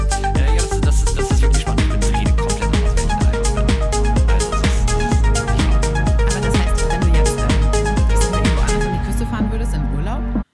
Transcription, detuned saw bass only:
0.12 0.40 G1 medium
0.48 0.62 G1 medium
0.71 0.86 G1 medium
0.95 1.23 D1 medium
1.31 1.59 G#1 loud
1.67 1.95 G#1 medium
2.02 2.30 G#1 medium
2.38 2.52 G#1 medium
2.62 2.76 G#1 medium
2.86 3.14 D#1 medium
3.21 3.49 G#1 loud
3.57 3.85 G#1 medium
3.93 4.21 G#1 medium
4.29 4.43 G#1 medium
4.52 4.66 G#1 medium
4.76 5.04 D#1 medium
5.12 5.40 G#1 loud
5.48 5.76 G#1 medium
5.83 6.11 G#1 medium
6.19 6.33 G#1 medium
6.43 6.57 G#1 medium
6.67 6.95 D#1 medium
7.02 7.30 G#1 medium
7.38 7.66 G#1 medium
7.73 8.02 G#1 medium
8.09 8.24 G#1 medium
8.33 8.47 G#1 medium
8.57 8.85 D#1 loud
8.92 10.43 G1 medium

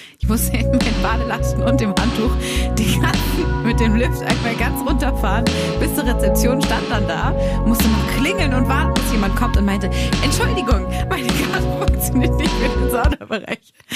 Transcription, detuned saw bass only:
0.22 0.34 B1 loud
0.37 0.48 B1 medium
0.51 0.74 B1 medium
0.81 1.04 F#1 medium
1.10 1.21 B1 medium
1.39 1.50 B1 medium
1.53 1.65 B1 medium
1.68 1.79 B1 medium
1.97 2.09 B1 medium
2.26 2.38 B1 medium
2.55 2.67 B1 loud
2.70 2.81 B1 medium
2.84 3.07 B1 medium
3.13 3.37 F#1 medium
3.43 3.54 B1 medium
3.72 3.83 B1 medium
3.86 3.98 B1 medium
4.01 4.13 B1 medium
4.30 4.42 B1 medium
4.60 4.71 B1 medium
4.88 5.00 A1 loud
5.03 5.15 A1 medium
5.18 5.41 A1 medium
5.47 5.70 E2 medium
5.76 5.87 A1 medium
6.05 6.16 A1 medium
6.20 6.31 A1 medium
6.34 6.46 A1 loud
6.63 6.75 A1 medium
6.92 7.04 A1 medium
7.21 7.33 F#1 medium
7.36 7.47 F#1 medium
7.51 7.74 F#1 medium
7.80 8.03 C#2 medium
8.09 8.20 F#1 medium
8.38 8.50 F#1 medium
8.53 8.64 F#1 medium
8.67 8.90 C#2 medium
8.96 9.19 F#1 loud
9.25 9.48 F#1 medium
9.54 9.66 B1 medium
9.69 9.80 B1 medium
9.83 10.07 B1 medium
10.13 10.36 F#1 medium
10.42 10.53 B1 medium
10.71 10.83 B1 medium
10.85 10.97 B1 medium
11.00 11.12 B1 medium
11.29 11.41 B1 medium
11.58 11.70 B1 medium
11.88 11.99 B1 loud
12.02 12.14 B1 medium
12.17 12.40 B1 medium
12.46 12.69 F#1 medium
12.75 12.86 B1 medium
13.04 13.12 B1 medium

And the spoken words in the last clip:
ich musste in meinen Badelatschen und dem Handtuch die ganzen mit dem Lift einmal ganz runterfahren bis zur Rezeption, stand dann da, musste noch klingeln und warten, bis jemand kommt und meinte, Entschuldigung, meine Karte funktioniert nicht für den Saunabereich.